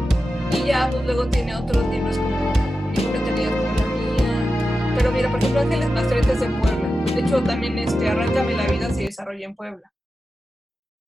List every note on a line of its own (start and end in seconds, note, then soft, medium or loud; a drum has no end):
0.00 0.48 C3 medium
0.00 0.40 D#3 medium
0.00 0.39 A#3 medium
0.00 0.49 D4 medium
0.00 0.11 D#4 medium
0.00 0.40 F4 medium
0.00 0.41 C5 medium
0.00 0.39 D5 medium
0.10 0.48 A#1 loud
0.10 1.29 D#4 medium
0.10 1.30 F4 medium
0.10 1.34 C5 loud
0.10 kick loud
0.10 ride medium
0.50 1.29 C2 medium
0.50 1.61 A#3 medium
0.50 1.62 D#4 medium
0.50 1.63 F4 medium
0.50 1.63 C5 medium
0.50 1.62 D5 medium
0.50 snare loud
0.50 ride medium
0.92 ride soft
1.33 1.70 E1 medium
1.33 kick medium
1.33 ride medium
1.73 2.51 F1 loud
1.73 2.84 G3 medium
1.73 2.84 C4 medium
1.73 2.93 C4 medium
1.73 2.85 D#4 medium
1.73 2.93 D#4 medium
1.73 2.85 F4 medium
1.73 2.93 A4 loud
1.73 2.86 A4 medium
1.73 kick loud
1.73 ride medium
2.15 ride soft
2.55 2.93 G1 loud
2.55 kick loud
2.55 ride medium
2.95 3.74 A1 medium
2.95 4.06 G3 medium
2.95 4.07 C4 medium
2.95 4.07 D#4 medium
2.95 4.16 D#4 medium
2.95 4.08 F4 medium
2.95 4.16 A4 medium
2.95 3.04 A#4 medium
2.95 4.19 C5 loud
2.95 snare loud
2.95 ride medium
3.05 4.11 C5 medium
3.37 ride soft
3.77 4.15 A1 medium
3.77 kick medium
3.77 ride medium
4.17 4.96 A#1 loud
4.17 5.37 A#2 medium
4.17 5.29 G#3 medium
4.17 5.29 A#3 medium
4.17 5.30 D#4 medium
4.17 5.38 D#4 medium
4.17 5.30 F4 medium
4.17 5.38 F4 medium
4.17 5.01 G#4 loud
4.17 4.26 A4 medium
4.17 kick loud
4.17 ride medium
4.27 5.34 A#4 medium
4.60 ride medium
4.99 5.41 G#1 medium
4.99 5.41 A#4 loud
4.99 kick medium
4.99 ride medium
5.40 6.19 A#1 loud
5.40 6.60 A#2 medium
5.40 6.51 G#3 medium
5.40 6.52 C4 medium
5.40 6.52 D#4 medium
5.40 6.60 D#4 medium
5.40 6.60 F4 medium
5.40 6.53 F4 medium
5.40 5.80 A#4 loud
5.40 snare loud
5.40 ride medium
5.44 6.53 A#4 medium
5.82 6.23 C5 loud
5.82 ride soft
6.22 6.60 D2 medium
6.22 6.65 G#4 loud
6.22 kick loud
6.22 ride medium
6.63 7.41 D#2 loud
6.63 7.83 F3 medium
6.63 7.74 G3 medium
6.63 8.24 A#3 medium
6.63 7.75 C4 medium
6.63 8.25 C4 medium
6.63 7.75 D#4 medium
6.63 7.76 F4 medium
6.63 7.87 G4 medium
6.63 7.76 A#4 loud
6.63 kick loud
6.63 snare medium
7.06 snare medium
7.25 high tom medium
7.45 7.83 D2 medium
7.45 high tom loud
7.86 8.64 D#2 medium
7.86 8.97 G3 medium
7.86 8.98 C4 medium
7.86 8.98 D#4 medium
7.86 9.06 F4 medium
7.86 8.99 F4 medium
7.86 9.06 G4 medium
7.86 8.99 A#4 medium
7.86 9.06 C5 loud
7.86 mid tom loud
8.07 mid tom medium
8.27 mid tom loud
8.67 9.05 B1 medium
8.67 floor tom loud
8.89 floor tom medium